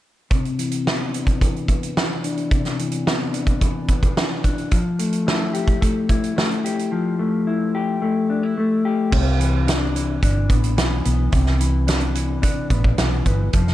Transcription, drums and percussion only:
0.31 kick medium
0.31 closed hi-hat medium
0.45 closed hi-hat soft
0.59 closed hi-hat medium
0.72 closed hi-hat soft
0.87 snare loud
1.14 closed hi-hat medium
1.27 kick medium
1.27 closed hi-hat soft
1.41 kick medium
1.41 closed hi-hat medium
1.56 closed hi-hat soft
1.68 kick medium
1.68 closed hi-hat medium
1.83 closed hi-hat soft
1.97 snare loud
2.24 closed hi-hat medium
2.37 closed hi-hat soft
2.51 kick medium
2.51 closed hi-hat medium
2.65 snare soft
2.65 closed hi-hat soft
2.79 closed hi-hat medium
2.92 closed hi-hat soft
3.07 snare loud
3.34 closed hi-hat medium
3.47 kick medium
3.47 closed hi-hat soft
3.61 kick medium
3.61 closed hi-hat medium
3.88 kick medium
3.88 closed hi-hat medium
4.03 kick medium
4.03 closed hi-hat soft
4.17 snare loud
4.44 kick medium
4.44 closed hi-hat medium
4.58 closed hi-hat soft
4.71 kick medium
4.71 closed hi-hat medium
4.99 closed hi-hat medium
5.13 closed hi-hat soft
5.28 snare loud
5.55 closed hi-hat medium
5.68 kick medium
5.68 closed hi-hat soft
5.82 kick medium
5.82 closed hi-hat medium
6.09 kick medium
6.09 closed hi-hat medium
6.24 closed hi-hat soft
6.38 snare medium
6.51 closed hi-hat soft
6.66 closed hi-hat medium
6.79 closed hi-hat soft
9.12 kick medium
9.12 crash medium
9.41 closed hi-hat medium
9.68 snare loud
9.68 closed hi-hat medium
9.96 closed hi-hat medium
10.23 kick medium
10.23 closed hi-hat medium
10.50 kick medium
10.50 closed hi-hat medium
10.64 closed hi-hat medium
10.78 snare loud
10.78 closed hi-hat medium
11.05 closed hi-hat medium
11.32 kick medium
11.32 closed hi-hat medium
11.46 snare soft
11.61 closed hi-hat medium
11.88 snare medium
11.88 closed hi-hat medium
12.00 closed hi-hat soft
12.15 closed hi-hat medium
12.43 kick medium
12.43 closed hi-hat medium
12.70 kick medium
12.70 closed hi-hat medium
12.84 kick medium
12.98 snare loud
12.98 closed hi-hat medium
13.26 kick medium
13.26 closed hi-hat medium
13.53 kick medium
13.53 closed hi-hat medium
13.67 snare soft

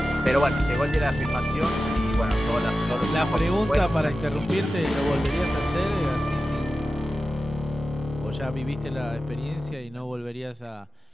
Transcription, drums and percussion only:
0.26 snare loud
0.26 open hi-hat soft
0.60 kick medium
0.94 kick medium
0.94 open hi-hat soft
1.62 snare loud
1.62 open hi-hat soft
1.96 kick medium
2.14 kick medium
2.31 kick medium
2.31 open hi-hat soft
3.01 snare medium
3.01 open hi-hat soft
3.38 kick medium
3.75 kick medium
3.75 open hi-hat soft
4.49 snare loud
4.49 open hi-hat soft
4.88 snare soft
5.06 floor tom medium
5.25 kick medium
5.25 floor tom medium
5.25 ride bell medium

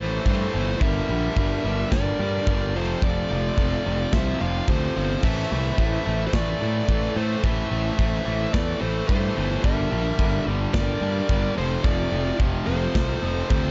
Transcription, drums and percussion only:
0.26 kick medium
0.26 china medium
0.81 kick loud
0.81 china medium
1.37 kick medium
1.37 china medium
1.92 kick loud
1.92 snare loud
1.92 china medium
2.47 kick medium
2.47 china medium
3.02 kick loud
3.02 china medium
3.58 kick medium
3.58 china medium
4.13 kick loud
4.13 snare loud
4.13 china medium
4.68 kick loud
4.68 china medium
5.23 kick loud
5.23 crash loud
5.23 china medium
5.78 kick medium
5.78 china medium
6.33 kick loud
6.33 snare loud
6.33 china medium
6.89 kick loud
6.89 china medium
7.44 kick loud
7.44 china medium
7.99 kick medium
7.99 china medium
8.54 kick loud
8.54 snare loud
8.54 china medium
9.09 kick loud
9.09 china medium
9.64 kick loud
9.64 china medium
10.19 kick medium
10.19 china medium
10.74 kick loud
10.74 snare loud
10.74 china medium
11.29 kick loud
11.29 china medium
11.84 kick loud
11.84 china medium
12.40 kick medium
12.40 china medium
12.95 kick loud
12.95 snare loud
12.95 china medium
13.50 kick medium
13.50 china medium

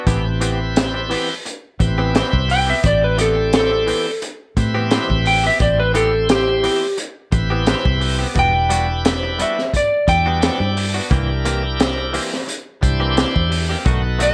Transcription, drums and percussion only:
0.07 kick loud
0.07 closed hi-hat medium
0.41 closed hi-hat medium
0.76 snare loud
0.76 closed hi-hat medium
1.11 open hi-hat medium
1.46 closed hi-hat medium
1.80 kick medium
1.80 closed hi-hat medium
2.15 snare loud
2.15 closed hi-hat medium
2.33 kick medium
2.49 open hi-hat medium
2.84 kick loud
2.84 closed hi-hat medium
3.18 closed hi-hat medium
3.53 snare loud
3.53 closed hi-hat medium
3.88 open hi-hat medium
4.22 closed hi-hat medium
4.57 kick medium
4.57 closed hi-hat medium
4.91 snare loud
4.91 closed hi-hat medium
5.10 kick medium
5.26 open hi-hat medium
5.60 kick medium
5.60 closed hi-hat medium
5.95 closed hi-hat medium
6.29 snare loud
6.29 closed hi-hat medium
6.64 open hi-hat medium
6.98 closed hi-hat medium
7.32 kick medium
7.32 closed hi-hat medium
7.66 snare medium
7.66 closed hi-hat medium
7.85 kick medium
8.01 open hi-hat medium
8.35 kick loud
8.35 closed hi-hat medium
8.70 closed hi-hat medium
9.05 snare loud
9.05 closed hi-hat medium
9.39 closed hi-hat medium
9.59 snare soft
9.74 kick medium
9.74 closed hi-hat medium
10.08 kick medium
10.08 closed hi-hat medium
10.42 snare loud
10.42 closed hi-hat medium
10.77 open hi-hat medium
11.11 kick loud
11.11 closed hi-hat medium
11.45 closed hi-hat medium
11.80 snare loud
11.80 closed hi-hat medium
12.14 open hi-hat medium
12.34 snare soft
12.49 closed hi-hat medium
12.83 kick medium
12.83 closed hi-hat medium
13.17 snare loud
13.17 closed hi-hat medium
13.36 kick medium
13.52 open hi-hat medium
13.86 kick medium
13.86 closed hi-hat medium
14.20 closed hi-hat medium

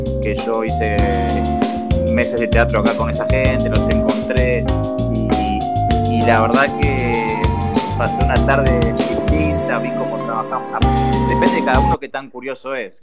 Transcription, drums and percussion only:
0.06 closed hi-hat medium
0.06 high conga medium
0.23 closed hi-hat soft
0.37 cross-stick loud
0.37 closed hi-hat medium
0.37 muted conga soft
0.37 high conga medium
0.52 closed hi-hat soft
0.52 muted conga soft
0.68 closed hi-hat medium
0.68 low conga medium
0.84 closed hi-hat soft
0.99 kick loud
0.99 crash loud
0.99 muted conga soft
1.13 closed hi-hat medium
1.29 closed hi-hat medium
1.29 high conga medium
1.45 closed hi-hat medium
1.60 snare loud
1.60 muted conga soft
1.75 closed hi-hat soft
1.75 muted conga soft
1.75 high conga soft
1.91 kick medium
1.91 closed hi-hat medium
1.91 low conga medium
2.07 closed hi-hat soft
2.21 closed hi-hat medium
2.37 closed hi-hat soft
2.52 kick medium
2.52 closed hi-hat medium
2.52 high conga medium
2.69 closed hi-hat soft
2.83 snare loud
2.83 muted conga soft
2.83 high conga medium
2.97 closed hi-hat soft
2.97 muted conga soft
3.13 closed hi-hat medium
3.13 low conga medium
3.30 kick medium
3.30 closed hi-hat soft
3.45 kick loud
3.45 closed hi-hat medium
3.59 closed hi-hat medium
3.59 muted conga soft
3.75 kick medium
3.75 closed hi-hat medium
3.75 high conga medium
3.91 kick medium
3.91 closed hi-hat medium
4.06 snare loud
4.06 muted conga soft
4.22 closed hi-hat soft
4.22 muted conga soft
4.22 high conga soft
4.37 kick medium
4.37 closed hi-hat medium
4.37 low conga medium
4.53 closed hi-hat soft
4.68 kick medium
4.68 closed hi-hat medium
4.68 muted conga soft
4.83 closed hi-hat soft
4.83 muted conga soft
4.98 closed hi-hat medium
4.98 high conga medium
5.15 closed hi-hat soft
5.30 snare loud
5.30 muted conga soft
5.30 high conga medium
5.45 closed hi-hat soft
5.45 muted conga soft
5.60 closed hi-hat medium
5.60 low conga medium
5.76 closed hi-hat medium
5.90 kick loud
5.90 closed hi-hat medium
5.90 muted conga soft
6.05 closed hi-hat medium
6.05 muted conga soft
6.21 closed hi-hat medium
6.21 high conga medium
6.36 closed hi-hat soft
6.52 snare loud
6.52 tambourine medium
6.66 closed hi-hat soft
6.66 muted conga soft
6.66 high conga soft
6.82 kick medium
6.82 closed hi-hat medium
6.82 low conga medium
6.98 closed hi-hat medium
7.13 closed hi-hat medium
7.13 muted conga soft
7.28 closed hi-hat medium
7.28 muted conga soft
7.43 kick loud
7.43 closed hi-hat medium
7.43 high conga medium
7.60 closed hi-hat soft
7.74 snare loud
7.74 tambourine medium
7.74 high conga medium
7.91 closed hi-hat soft
8.05 closed hi-hat medium
8.05 low conga medium
8.21 kick medium
8.21 closed hi-hat medium
8.36 kick loud
8.36 closed hi-hat medium
8.51 closed hi-hat medium
8.66 kick medium
8.66 closed hi-hat medium
8.66 high conga medium
8.82 kick loud
8.82 closed hi-hat medium
8.97 snare loud
8.97 tambourine medium
8.97 muted conga soft
9.12 closed hi-hat soft
9.12 muted conga soft
9.12 high conga soft
9.28 kick medium
9.28 open hi-hat medium
9.28 low conga medium
9.44 closed hi-hat soft
10.82 kick loud
10.82 crash loud
10.97 closed hi-hat medium
11.13 closed hi-hat medium
11.13 high conga medium
11.29 closed hi-hat medium
11.44 snare loud
11.44 muted conga soft
11.58 closed hi-hat medium
11.74 kick medium
11.74 snare soft
11.74 closed hi-hat medium
11.74 low conga medium
11.90 closed hi-hat medium

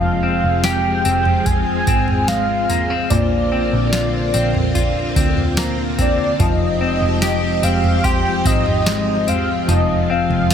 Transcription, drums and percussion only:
0.64 snare loud
0.64 tambourine medium
1.05 tambourine medium
1.25 floor tom medium
1.46 kick medium
1.46 floor tom medium
1.46 tambourine medium
1.87 kick loud
1.87 tambourine medium
2.08 floor tom medium
2.28 snare loud
2.28 tambourine medium
2.69 floor tom medium
2.69 tambourine medium
3.10 floor tom loud
3.10 tambourine medium
3.93 snare loud
3.93 tambourine loud
4.34 tambourine medium
4.54 floor tom medium
4.75 kick medium
4.75 floor tom medium
4.75 tambourine medium
5.16 kick loud
5.16 tambourine medium
5.37 floor tom medium
5.57 snare loud
5.57 tambourine medium
5.99 kick medium
5.99 floor tom medium
5.99 tambourine medium
6.40 kick loud
6.40 floor tom loud
6.40 tambourine medium
7.22 snare loud
7.22 tambourine medium
7.63 tambourine medium
7.84 floor tom medium
8.04 kick medium
8.04 floor tom medium
8.04 tambourine medium
8.45 kick loud
8.45 tambourine medium
8.66 floor tom medium
8.86 snare loud
8.86 tambourine loud
9.28 floor tom medium
9.28 tambourine medium
9.69 floor tom loud
9.69 tambourine medium
10.31 floor tom medium
10.51 snare loud
10.51 tambourine loud

